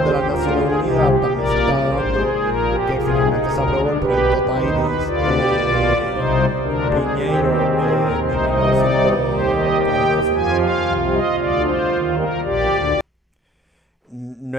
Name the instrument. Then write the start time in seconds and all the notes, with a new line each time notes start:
pipe organ
Already playing: D#2 D#3 C5
0.04 G4
0.29 D2 D3 F4 A#4
0.56 G#4
0.82 C2 C3 D#4 G4
1.09 G4
1.36 A#1 A#2 A#4 D5
1.90 G#1 G#2 C5
2.16 G#4
2.43 A#1 A#2 A#4
2.69 G4
2.95 C2 C3 F4 G#4
3.21 D#4
3.48 D2 D3 A#4
3.74 D4
4.00 B1 B2 G4 B4
4.54 D#2 D#3 D#4 C5
4.80 B4
5.06 D2 D3 F4 D5
5.33 G4
5.60 B1 B2 F4
6.12 C2 C3 D#4 C5
6.65 D2 D3 D4 A#4
6.92 G#4
7.17 D#2 D#3 C4 G4
7.44 G4
7.70 G#4
7.96 A#4
8.22 C2 C3 D#4 C5
8.49 D#5
8.75 D5
9.28 D#2 D#3 G4 C5
9.55 D#5
9.81 G5
10.34 F2 F3 F4 G#5
10.61 F5
10.86 C2 C3
11.13 D#5
11.39 D2 D3 D5
11.65 C5
11.91 D#2 D#3
12.17 A#4
12.44 A#1 A#2 G4 D5
12.69 D2 D3
12.96 C2 C3 F4